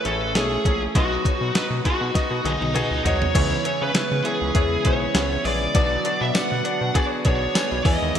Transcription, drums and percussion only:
0.05 closed hi-hat medium
0.35 snare loud
0.35 closed hi-hat medium
0.65 kick loud
0.65 closed hi-hat medium
0.95 kick loud
0.95 closed hi-hat medium
1.25 kick medium
1.25 closed hi-hat medium
1.55 snare loud
1.55 closed hi-hat medium
1.85 kick medium
1.85 closed hi-hat medium
2.15 kick medium
2.15 snare soft
2.15 closed hi-hat medium
2.45 closed hi-hat medium
2.45 high tom medium
2.62 high tom medium
2.76 closed hi-hat medium
2.76 mid tom medium
3.05 closed hi-hat medium
3.05 floor tom medium
3.22 floor tom medium
3.35 kick loud
3.35 closed hi-hat medium
3.35 crash medium
3.65 closed hi-hat medium
3.95 snare loud
3.95 closed hi-hat medium
4.25 closed hi-hat medium
4.55 kick medium
4.55 closed hi-hat medium
4.85 kick medium
4.85 closed hi-hat medium
5.15 snare loud
5.15 closed hi-hat medium
5.45 open hi-hat medium
5.75 kick loud
5.75 closed hi-hat medium
6.05 closed hi-hat medium
6.35 snare loud
6.35 closed hi-hat medium
6.35 tambourine medium
6.65 closed hi-hat medium
6.95 kick medium
6.95 closed hi-hat medium
7.25 kick medium
7.25 closed hi-hat medium
7.55 snare loud
7.55 closed hi-hat medium
7.55 tambourine medium
7.85 kick loud
7.85 open hi-hat medium
8.15 closed hi-hat medium

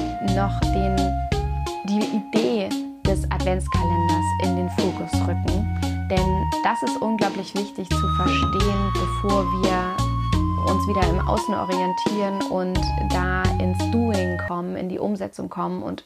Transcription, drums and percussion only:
0.28 closed hi-hat medium
0.63 kick medium
0.63 closed hi-hat medium
0.97 closed hi-hat medium
1.32 kick medium
1.32 closed hi-hat medium
1.66 closed hi-hat medium
2.01 snare soft
2.01 closed hi-hat medium
2.36 snare medium
2.36 closed hi-hat medium
2.71 closed hi-hat medium
3.05 kick medium
3.05 closed hi-hat medium
3.40 closed hi-hat medium
3.74 kick medium
3.74 closed hi-hat medium
4.09 closed hi-hat medium
4.44 closed hi-hat soft
4.78 snare medium
4.78 closed hi-hat medium
5.13 closed hi-hat medium
5.48 kick medium
5.48 closed hi-hat medium
5.82 closed hi-hat medium
6.17 kick medium
6.17 closed hi-hat medium
6.52 closed hi-hat soft
6.87 closed hi-hat soft
7.21 snare medium
7.21 closed hi-hat medium
7.56 closed hi-hat medium
7.91 closed hi-hat medium
8.26 snare medium
8.42 floor tom medium
8.60 kick loud
8.60 closed hi-hat medium
8.60 splash medium
8.95 snare soft
8.95 closed hi-hat soft
9.29 snare soft
9.29 closed hi-hat soft
9.63 snare loud
9.63 closed hi-hat medium
9.98 closed hi-hat medium
10.32 kick medium
10.32 closed hi-hat medium
10.67 closed hi-hat medium
11.02 kick loud
11.02 closed hi-hat medium
11.37 closed hi-hat soft
11.72 closed hi-hat soft
12.06 snare medium
12.06 closed hi-hat medium
12.41 closed hi-hat medium
12.75 kick medium
12.75 closed hi-hat medium
13.10 closed hi-hat medium
13.45 kick loud
13.45 closed hi-hat medium
13.79 closed hi-hat medium
14.14 closed hi-hat medium

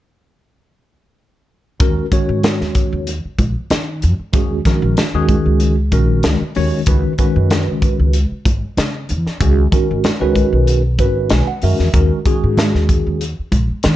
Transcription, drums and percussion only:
1.80 kick loud
1.80 closed hi-hat medium
1.80 muted conga soft
2.12 kick medium
2.12 closed hi-hat medium
2.12 muted conga soft
2.43 snare loud
2.43 closed hi-hat medium
2.43 high conga medium
2.61 snare soft
2.75 kick medium
2.75 closed hi-hat medium
3.07 closed hi-hat medium
3.07 muted conga soft
3.39 kick medium
3.39 closed hi-hat medium
3.39 high conga medium
3.70 snare loud
3.70 closed hi-hat medium
3.70 high conga medium
4.02 closed hi-hat medium
4.02 muted conga soft
4.33 kick loud
4.33 closed hi-hat medium
4.33 muted conga soft
4.65 kick medium
4.65 snare soft
4.65 closed hi-hat medium
4.65 muted conga soft
4.65 low conga medium
4.97 snare medium
4.97 closed hi-hat medium
4.97 high conga medium
5.28 kick medium
5.28 closed hi-hat soft
5.28 high conga medium
5.60 closed hi-hat medium
5.60 muted conga soft
5.92 kick medium
5.92 closed hi-hat soft
6.23 snare loud
6.23 closed hi-hat medium
6.23 high conga medium
6.55 open hi-hat medium
6.55 muted conga soft
6.86 kick loud
6.86 closed hi-hat medium
6.86 muted conga soft
7.18 kick medium
7.18 closed hi-hat medium
7.18 muted conga soft
7.50 snare loud
7.50 closed hi-hat medium
7.50 high conga medium
7.82 kick medium
7.82 closed hi-hat medium
8.13 closed hi-hat medium
8.13 muted conga soft
8.45 kick medium
8.45 closed hi-hat medium
8.45 high conga medium
8.77 snare loud
8.77 closed hi-hat medium
8.77 high conga medium
9.09 closed hi-hat medium
9.09 muted conga soft
9.27 snare soft
9.41 kick loud
9.41 closed hi-hat medium
9.41 muted conga soft
9.72 kick medium
9.72 closed hi-hat medium
9.72 muted conga soft
9.72 low conga medium
10.04 snare loud
10.04 closed hi-hat medium
10.04 high conga medium
10.35 kick medium
10.35 closed hi-hat medium
10.35 high conga soft
10.67 closed hi-hat medium
10.67 muted conga soft
10.98 kick medium
10.98 closed hi-hat medium
11.30 snare loud
11.30 closed hi-hat medium
11.30 high conga medium
11.62 open hi-hat medium
11.62 muted conga soft
11.79 snare soft
11.94 kick loud
11.94 closed hi-hat medium
11.94 muted conga soft
12.25 kick medium
12.25 closed hi-hat medium
12.25 muted conga soft
12.57 snare loud
12.57 closed hi-hat medium
12.57 high conga medium
12.75 snare soft
12.89 kick medium
12.89 closed hi-hat medium
13.21 closed hi-hat medium
13.21 muted conga soft
13.52 kick medium
13.52 closed hi-hat medium
13.52 high conga medium
13.83 snare loud
13.83 closed hi-hat medium
13.83 high conga medium

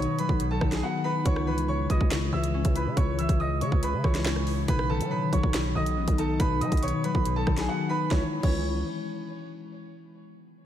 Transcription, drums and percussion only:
0.02 closed hi-hat medium
0.19 closed hi-hat medium
0.29 kick loud
0.40 closed hi-hat medium
0.61 kick loud
0.61 cross-stick loud
0.72 snare medium
0.72 closed hi-hat medium
1.26 kick loud
1.26 closed hi-hat medium
1.36 cross-stick loud
1.58 closed hi-hat medium
1.90 kick medium
1.90 closed hi-hat medium
2.01 kick loud
2.11 snare loud
2.11 clap medium
2.11 closed hi-hat loud
2.44 closed hi-hat medium
2.65 kick loud
2.65 closed hi-hat medium
2.76 closed hi-hat medium
2.97 kick loud
2.97 closed hi-hat medium
3.19 closed hi-hat medium
3.29 kick loud
3.29 closed hi-hat medium
3.61 closed hi-hat medium
3.72 kick loud
3.83 closed hi-hat medium
4.04 kick loud
4.04 cross-stick loud
4.15 snare medium
4.15 closed hi-hat medium
4.25 snare loud
4.25 clap loud
4.36 cross-stick medium
4.47 open hi-hat medium
4.68 kick loud
4.68 closed hi-hat medium
4.79 cross-stick loud
5.01 closed hi-hat medium
5.33 kick medium
5.33 closed hi-hat medium
5.43 kick loud
5.54 snare loud
5.54 clap medium
5.54 closed hi-hat loud
5.86 closed hi-hat medium
6.08 kick loud
6.08 closed hi-hat medium
6.18 closed hi-hat medium
6.40 kick loud
6.40 closed hi-hat medium
6.61 closed hi-hat medium
6.72 kick loud
6.72 closed hi-hat medium
6.77 closed hi-hat medium
6.83 closed hi-hat medium
6.88 closed hi-hat medium
7.04 closed hi-hat medium
7.15 kick loud
7.25 closed hi-hat medium
7.47 kick loud
7.47 cross-stick loud
7.57 snare medium
7.57 closed hi-hat medium
8.11 kick loud
8.11 snare medium
8.43 kick loud
8.43 crash medium

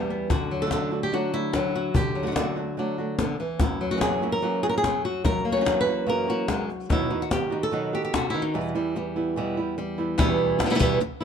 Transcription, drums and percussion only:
0.10 cajon slap soft
0.30 cajon bass medium
0.30 cajon slap soft
0.71 cajon slap medium
1.53 cajon slap medium
1.95 cajon bass medium
2.36 cajon slap medium
3.19 cajon slap medium
3.39 cajon slap soft
3.60 cajon bass medium
3.60 cajon slap soft
4.01 cajon slap medium
4.84 cajon slap medium
5.25 cajon bass medium
5.25 cajon slap soft
5.66 cajon slap medium
6.48 cajon slap medium
6.69 cajon slap soft
6.90 cajon bass medium
6.90 cajon slap soft
7.31 cajon slap medium
7.73 cajon slap soft
8.14 cajon slap medium
10.19 cajon bass medium
10.19 cajon slap soft
10.60 cajon slap medium
10.81 cajon bass medium

